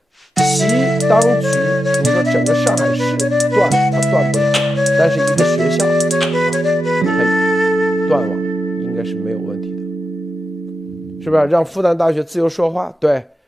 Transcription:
0.37 tine electric piano C#3 F#3 E4 A4, flute F#5, closed hi-hat
0.59 flute E5
0.69 closed hi-hat
1.00 flute D5, closed hi-hat
1.22 closed hi-hat
1.42 flute C#5
1.53 closed hi-hat
1.84 flute C#5
1.94 closed hi-hat
2.03 tine electric piano B2 B3 D4 D5, flute D5, closed hi-hat
2.26 flute E5
2.46 flute D5, closed hi-hat
2.67 closed hi-hat
2.77 flute C#5, closed hi-hat
2.99 flute B4
3.19 flute C#5, closed hi-hat
3.30 flute D5
3.40 closed hi-hat
3.51 flute B4
3.70 tine electric piano C#3 G#3 E4 B4, flute F#5, closed hi-hat
3.92 flute E5
4.03 closed hi-hat
4.34 flute D5, closed hi-hat
4.55 clap, closed hi-hat
4.76 flute C#5
4.86 closed hi-hat
5.17 flute C#5
5.28 closed hi-hat
5.37 tine electric piano E3 B3 F#4 G#4, flute D5, closed hi-hat
5.59 flute E5
5.80 flute D5, closed hi-hat
6.00 closed hi-hat
6.11 flute C#5, closed hi-hat
6.22 clap
6.32 flute B4
6.53 flute C#5, closed hi-hat
6.63 flute D5
6.84 flute B4
7.01 tine electric piano F#3 C#4, flute A4
7.06 tine electric piano E4 A4

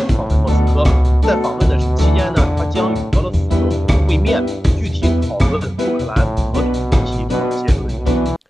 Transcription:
0.09 trombone A2, kick, closed hi-hat
0.29 tonewheel organ D2 A2, fingered electric bass D2, closed hi-hat
0.47 fingered electric bass D2, trombone B2, tonewheel organ F#3 A3 D4, clean electric guitar A3 D4 F#4 A4, grand piano D4 F#4 A4, closed hi-hat
0.67 tonewheel organ D2 A2, closed hi-hat
0.85 fingered electric bass C#2, kick, cross-stick, closed hi-hat
1.05 tonewheel organ D2 A2, closed hi-hat
1.22 trombone B2, tonewheel organ F#3 A3 D4, clean electric guitar A3 D4 F#4 A4, grand piano D4 F#4 A4, closed hi-hat
1.44 closed hi-hat
1.60 fingered electric bass D2, kick, closed hi-hat
1.80 tonewheel organ D2 A2, closed hi-hat
1.98 fingered electric bass D2, trombone E3, tonewheel organ F#3 A3 D4, clean electric guitar A3 D4 F#4 A4, grand piano D4 F#4 A4, closed hi-hat
2.18 tonewheel organ D2 A2, grand piano F#4 A4, closed hi-hat
2.36 fingered electric bass E2, trombone D3, kick, cross-stick, closed hi-hat
2.57 tonewheel organ D2 A2, closed hi-hat
2.74 trombone A2, tonewheel organ F#3 A3 D4, clean electric guitar A3 D4 F#4 A4, grand piano D4 F#4 A4, closed hi-hat
2.95 tonewheel organ D2 A2, closed hi-hat
3.13 trombone G2, kick, closed hi-hat
3.33 tonewheel organ E2 B2, fingered electric bass E2, closed hi-hat
3.50 fingered electric bass E2, tonewheel organ G3 B3 E4, clean electric guitar B3 E4 G4 B4, grand piano E4 G4 B4, closed hi-hat
3.70 tonewheel organ E2 B2, closed hi-hat
3.88 fingered electric bass D2, kick, cross-stick, closed hi-hat
4.09 tonewheel organ E2 B2, closed hi-hat
4.26 tonewheel organ G3 B3 E4, clean electric guitar B3 E4 G4 B4, grand piano E4 G4 B4, closed hi-hat
4.47 closed hi-hat
4.64 fingered electric bass E2, kick, closed hi-hat
4.85 tonewheel organ E2 B2, closed hi-hat
5.02 fingered electric bass E2, tonewheel organ G3 B3 E4, clean electric guitar B3 E4 G4 B4, grand piano E4 G4 B4, closed hi-hat
5.22 tonewheel organ E2 B2, grand piano G4 B4, closed hi-hat
5.40 fingered electric bass F#2, kick, cross-stick, closed hi-hat
5.61 tonewheel organ E2 B2, closed hi-hat
5.78 tonewheel organ G3 B3 E4, clean electric guitar B3 E4 G4 B4, grand piano E4 G4 B4, closed hi-hat
5.99 tonewheel organ E2 B2, closed hi-hat
6.16 trombone A2, kick, closed hi-hat
6.37 fingered electric bass B1, tonewheel organ B2, closed hi-hat
6.54 fingered electric bass B1, trombone B2, tonewheel organ F#3 B3 D4, clean electric guitar B3 D4 F#4 B4, grand piano D4 F#4 B4, closed hi-hat
6.74 tonewheel organ B2, closed hi-hat
6.92 fingered electric bass A1, kick, cross-stick, closed hi-hat
7.12 tonewheel organ B2, closed hi-hat
7.29 trombone B2, tonewheel organ F#3 B3 D4, clean electric guitar B3 D4 F#4 B4, grand piano D4 F#4 B4, closed hi-hat
7.51 closed hi-hat
7.68 fingered electric bass B1, trombone C#3, kick, closed hi-hat
7.80 trombone B2
7.89 trombone A2, tonewheel organ B2, closed hi-hat
7.98 trombone B2
8.05 fingered electric bass B1, trombone E3, tonewheel organ F#3 B3 D4, clean electric guitar B3 D4 F#4 B4, grand piano D4 F#4 B4, closed hi-hat
8.26 tonewheel organ B2, grand piano F#4 B4, closed hi-hat

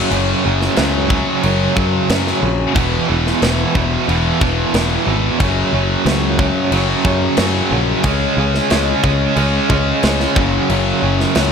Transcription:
Already playing: distorted electric guitar F#2, overdriven electric guitar C#3 F#3
0.11 picked electric bass F#1, overdriven electric guitar F#2 C#3 F#3, crash
0.44 picked electric bass F#1, overdriven electric guitar F#2 C#3 F#3
0.62 snare
0.76 picked electric bass C#2, overdriven electric guitar F#2 C#3 F#3, snare, crash
1.09 overdriven electric guitar F#2 C#3 F#3, kick
1.42 picked electric bass F#1, overdriven electric guitar F#2 C#3 F#3, crash
1.75 overdriven electric guitar F#2 C#3 F#3, picked electric bass F#2, kick
2.09 overdriven electric guitar F#2 C#3 F#3, picked electric bass F#2, snare, crash
2.27 snare
2.42 picked electric bass A#1, overdriven electric guitar F#2 C#3 F#3
2.75 picked electric bass E1, overdriven electric guitar E2 B2 E3, kick, crash
3.09 picked electric bass E1, overdriven electric guitar E2 B2 E3
3.27 snare
3.41 picked electric bass E1, overdriven electric guitar E2 B2 E3, snare, crash
3.74 picked electric bass E1, overdriven electric guitar E2 B2 E3, kick
4.07 picked electric bass E1, overdriven electric guitar E2 B2 E3, crash
4.40 picked electric bass E1, overdriven electric guitar E2 B2 E3, kick
4.73 picked electric bass E1, overdriven electric guitar E2 B2 E3, snare, crash
5.07 picked electric bass G#1, overdriven electric guitar E2 B2 E3
5.39 picked electric bass F#1, overdriven electric guitar F#2 C#3 F#3, kick, crash
5.73 picked electric bass F#1, overdriven electric guitar F#2 C#3 F#3
6.05 picked electric bass C#2, overdriven electric guitar F#2 C#3 F#3, snare, crash
6.39 overdriven electric guitar F#2 C#3 F#3, kick
6.72 picked electric bass F#1, overdriven electric guitar F#2 C#3 F#3, crash
7.05 picked electric bass F#2, overdriven electric guitar F#2 C#3 F#3, kick
7.37 overdriven electric guitar F#2 C#3 F#3, picked electric bass F#2, snare, crash
7.70 picked electric bass A#1, overdriven electric guitar F#2 C#3 F#3
8.03 picked electric bass C#2, overdriven electric guitar C#3 G#3 C#4, kick, crash
8.36 picked electric bass C#2, overdriven electric guitar C#3 G#3 C#4
8.54 snare
8.69 picked electric bass C#2, overdriven electric guitar C#3 G#3 C#4, snare, crash
9.03 picked electric bass C#2, overdriven electric guitar C#3 G#3 C#4, kick
9.36 picked electric bass C#2, overdriven electric guitar C#3 G#3 C#4, crash
9.69 picked electric bass C#2, overdriven electric guitar C#3 G#3 C#4, kick
10.03 picked electric bass C#2, overdriven electric guitar C#3 G#3 C#4, snare, crash
10.20 snare
10.35 picked electric bass F#1, overdriven electric guitar F#2 C#3 F#3, kick
10.68 picked electric bass F#1, overdriven electric guitar F#2 C#3 F#3, crash
11.02 picked electric bass F#1, overdriven electric guitar F#2 C#3 F#3
11.20 snare
11.35 picked electric bass C#2, overdriven electric guitar F#2 C#3 F#3, snare, crash

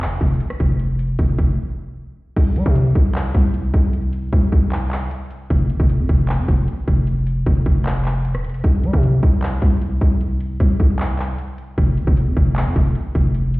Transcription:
0.01 clap, closed hi-hat
0.06 808-style bass F1
0.21 808-style bass F1, kick, closed hi-hat
0.27 closed hi-hat
0.34 closed hi-hat
0.40 closed hi-hat
0.50 cross-stick
0.60 808-style bass F1, kick, closed hi-hat
0.80 closed hi-hat
0.99 closed hi-hat
1.19 808-style bass F1, kick, closed hi-hat
1.38 808-style bass F1, kick, closed hi-hat
2.36 808-style bass C2, kick, closed hi-hat, crash
2.56 808-style bass G3, closed hi-hat
2.66 808-style bass C3, kick
2.76 closed hi-hat
2.95 808-style bass C2, kick, closed hi-hat
3.15 clap, closed hi-hat
3.35 808-style bass C2, kick, closed hi-hat
3.54 closed hi-hat
3.74 808-style bass C2, kick, closed hi-hat
3.93 closed hi-hat
4.13 closed hi-hat
4.33 808-style bass C2, kick, closed hi-hat
4.52 808-style bass C2, kick, open hi-hat
4.72 clap, closed hi-hat
4.91 clap, closed hi-hat
5.11 closed hi-hat
5.31 closed hi-hat
5.50 808-style bass F1, kick, closed hi-hat
5.70 808-style bass G1, closed hi-hat
5.80 808-style bass F1, kick
5.89 closed hi-hat
5.99 808-style bass F2
6.09 808-style bass F1, kick, closed hi-hat
6.29 clap, closed hi-hat
6.39 808-style bass F2
6.48 808-style bass F1, kick, closed hi-hat
6.68 closed hi-hat
6.88 808-style bass F1, kick, closed hi-hat
7.07 closed hi-hat
7.27 closed hi-hat
7.46 808-style bass F1, kick, closed hi-hat
7.66 808-style bass F1, kick, closed hi-hat
7.86 clap, closed hi-hat
8.05 clap, closed hi-hat
8.15 closed hi-hat
8.25 closed hi-hat
8.35 808-style bass D#1, cross-stick
8.44 closed hi-hat
8.49 808-style bass F1, closed hi-hat
8.54 closed hi-hat
8.59 closed hi-hat
8.64 808-style bass C2, kick, closed hi-hat
8.84 808-style bass G3, closed hi-hat
8.93 808-style bass C3, kick
9.03 closed hi-hat
9.23 808-style bass C2, kick, closed hi-hat
9.42 clap, closed hi-hat
9.62 808-style bass C2, kick, closed hi-hat
9.82 closed hi-hat
10.01 808-style bass C2, kick, closed hi-hat
10.21 closed hi-hat
10.41 closed hi-hat
10.60 808-style bass C2, kick, closed hi-hat
10.80 808-style bass C2, kick, open hi-hat
10.99 clap, closed hi-hat
11.19 clap, closed hi-hat
11.38 closed hi-hat
11.58 closed hi-hat
11.78 808-style bass F1, kick, closed hi-hat
11.97 808-style bass G1, closed hi-hat
12.07 808-style bass F1, kick
12.17 closed hi-hat
12.27 808-style bass F2
12.37 808-style bass F1, kick, closed hi-hat
12.56 clap, closed hi-hat
12.66 808-style bass F2
12.76 808-style bass F1, kick, closed hi-hat
12.95 closed hi-hat
13.15 808-style bass F1, kick, closed hi-hat
13.35 closed hi-hat
13.54 closed hi-hat

